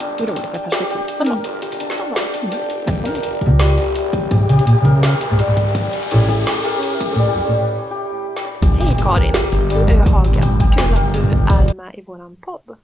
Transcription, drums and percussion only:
0.00 closed hi-hat
0.10 mid tom
0.18 closed hi-hat
0.28 mid tom, open hi-hat
0.36 closed hi-hat
0.54 closed hi-hat
0.72 snare, closed hi-hat
0.90 open hi-hat
1.08 closed hi-hat
1.26 closed hi-hat
1.44 closed hi-hat
1.54 mid tom
1.62 closed hi-hat
1.72 mid tom, open hi-hat
1.80 closed hi-hat
1.90 snare
1.98 closed hi-hat
2.16 snare, closed hi-hat
2.34 closed hi-hat
2.52 closed hi-hat
2.61 mid tom
2.70 closed hi-hat
2.88 kick, closed hi-hat
2.97 mid tom
3.05 closed hi-hat
3.15 mid tom, open hi-hat
3.23 closed hi-hat
3.41 kick, closed hi-hat
3.60 snare, closed hi-hat
3.78 open hi-hat
3.96 closed hi-hat
4.13 kick, closed hi-hat
4.31 kick, closed hi-hat
4.41 mid tom
4.49 closed hi-hat
4.59 mid tom, open hi-hat
4.67 closed hi-hat
4.85 kick, closed hi-hat
5.03 snare, closed hi-hat
5.21 closed hi-hat
5.39 closed hi-hat
5.49 mid tom
5.57 kick, closed hi-hat
5.75 kick, closed hi-hat
5.85 mid tom
5.93 closed hi-hat
6.03 mid tom, open hi-hat
6.11 closed hi-hat
6.29 kick, closed hi-hat
6.47 snare, closed hi-hat
6.65 open hi-hat
6.83 closed hi-hat
7.01 kick, closed hi-hat
8.36 snare
8.45 mid tom
8.54 mid tom
8.62 kick, closed hi-hat
8.72 mid tom
8.81 closed hi-hat
8.90 mid tom, open hi-hat
8.98 closed hi-hat
9.16 kick, closed hi-hat
9.34 snare, closed hi-hat
9.52 open hi-hat
9.70 closed hi-hat
9.88 kick
10.06 kick, closed hi-hat
10.16 mid tom
10.24 closed hi-hat
10.34 mid tom, open hi-hat
10.36 mid tom
10.40 closed hi-hat, mid tom
10.42 mid tom
10.46 mid tom
10.48 mid tom
10.60 kick, closed hi-hat
10.78 snare, closed hi-hat
10.96 closed hi-hat
11.14 closed hi-hat
11.24 mid tom
11.32 kick
11.50 kick, closed hi-hat
11.60 mid tom
11.68 closed hi-hat

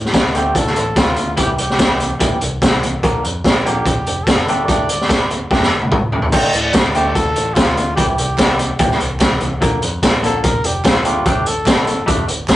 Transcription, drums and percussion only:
0.05 snare
0.14 kick, snare, closed hi-hat
0.35 closed hi-hat
0.55 kick, closed hi-hat
0.66 snare
0.76 closed hi-hat
0.96 kick, snare, closed hi-hat
1.16 closed hi-hat
1.37 kick, closed hi-hat
1.58 closed hi-hat
1.70 snare
1.79 kick, snare, closed hi-hat
2.00 closed hi-hat
2.20 kick, closed hi-hat
2.41 closed hi-hat
2.62 kick, snare, closed hi-hat
2.83 closed hi-hat
3.03 kick, closed hi-hat
3.24 closed hi-hat
3.44 kick, snare, closed hi-hat
3.66 closed hi-hat
3.86 kick, closed hi-hat
4.06 closed hi-hat
4.27 kick, snare, closed hi-hat
4.48 closed hi-hat
4.68 kick, closed hi-hat
4.89 closed hi-hat
5.01 snare
5.09 kick, snare, closed hi-hat
5.30 closed hi-hat
5.51 kick, snare
5.62 snare
5.81 high tom
5.92 kick, mid tom
6.12 floor tom
6.22 floor tom
6.32 kick, crash
6.53 closed hi-hat
6.73 kick, snare, clap, closed hi-hat
6.95 closed hi-hat
7.15 kick, closed hi-hat
7.36 closed hi-hat
7.56 kick, snare, clap, closed hi-hat
7.77 closed hi-hat
7.97 kick, closed hi-hat
8.18 closed hi-hat
8.38 kick, snare, clap, closed hi-hat
8.59 closed hi-hat
8.79 kick, closed hi-hat
8.91 snare
9.00 closed hi-hat
9.20 kick, snare, clap, closed hi-hat
9.40 closed hi-hat
9.62 kick, closed hi-hat
9.82 closed hi-hat
10.03 kick, snare, clap, closed hi-hat
10.24 closed hi-hat
10.44 kick, closed hi-hat
10.64 closed hi-hat
10.85 kick, snare, clap, closed hi-hat
11.05 closed hi-hat
11.26 kick, closed hi-hat
11.46 closed hi-hat
11.66 kick, snare, clap, closed hi-hat
11.87 closed hi-hat
12.08 kick, closed hi-hat
12.28 closed hi-hat
12.48 kick, snare, clap, closed hi-hat

